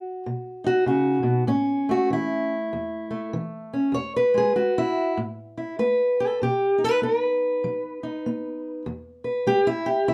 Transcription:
Already playing: D#3 F#4
0.26 B2
0.64 D#4 F#4
0.86 C#3 F#4
1.23 B2
1.47 A2 C#4
1.89 A3 F#4
2.10 E3 E4
2.73 E2
3.11 A3
3.33 E3
3.73 C#4
3.92 E2 C#5
4.16 B4
4.34 G#3 G#4
4.56 G#3 F#4
4.78 E4
5.17 A2
5.58 E4
5.79 A3 B4
6.20 A4
6.42 B2 G4
6.78 D#4
6.84 B4
7.02 B3 B4
7.64 F#3
8.03 D#4
8.26 B3
8.86 E2
9.24 B4
9.47 G#3 G4
9.67 E4
9.86 G4
10.08 E2 E4

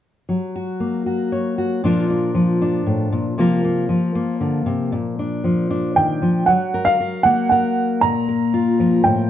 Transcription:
0.29 F#3
0.56 F#4
0.80 A#3
1.06 F#4
1.32 C#5
1.58 F#4
1.84 A#2 F3 D4 F4 A#4
2.10 D4
2.35 F3
2.62 D4
2.86 A2
3.12 A#2
3.38 C3 F3 A#3 F4 A#4
3.64 A#3
3.89 F3
4.15 A#3
4.41 D3
4.66 C3
4.92 A#2
5.19 D4
5.44 F3
5.70 D4
5.96 D#3 G5
6.22 F3
6.46 F#3 F#5
6.74 A#4
6.85 F5
7.00 A#4
7.23 A#3 A#4 F#5
7.49 A#4 F#5
8.01 A#2 A#5
8.29 A#4
8.54 F4
8.79 F3 A#4
9.04 A2 G5

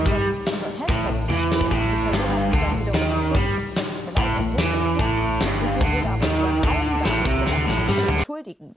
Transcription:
0.05 G2 G3, kick, open hi-hat
0.46 snare, open hi-hat
0.88 A1 A2, kick, open hi-hat
1.09 A1 A2
1.29 E2 E3, high tom
1.52 snare
1.61 kick
1.71 A1 A2, kick, open hi-hat
2.11 G1 G2, snare, open hi-hat
2.52 D2 D3, kick, open hi-hat
2.72 A1 A2
2.93 D#2 D#3, snare, open hi-hat
3.34 G2 G3, kick, open hi-hat
3.76 snare, open hi-hat
4.16 A1 A2, kick, open hi-hat
4.37 A1 A2
4.57 E2 E3, snare, open hi-hat
4.99 A1 A2, kick, open hi-hat
5.40 G1 G2, snare, open hi-hat
5.80 D2 D3, kick, open hi-hat
6.03 A1 A2
6.22 D#2 D#3, snare, open hi-hat
6.63 D2 D3, kick, open hi-hat
7.04 A1 A2, snare, open hi-hat
7.25 C2 C3, kick
7.46 D2 D3, snare
7.58 high tom
7.66 A1 A2, snare
7.78 mid tom
7.87 G2 G3, snare
7.98 snare
8.07 D2 D3, floor tom
8.19 snare

